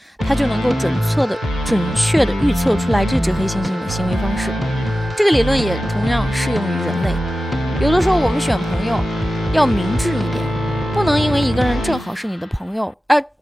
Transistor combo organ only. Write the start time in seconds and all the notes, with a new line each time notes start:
0.19 A4 C5 E5
3.61 C5
4.12 A4 C5 G5
7.99 A4 C5 E5
11.63 A4 C5 E5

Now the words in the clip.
他就能够准确的、准确的预测出来这只黑猩猩的行为方式。这个理论也同样适用于人类。有的时候我们选朋友要明智一点，不能因为一个人正好是你的朋友，呃，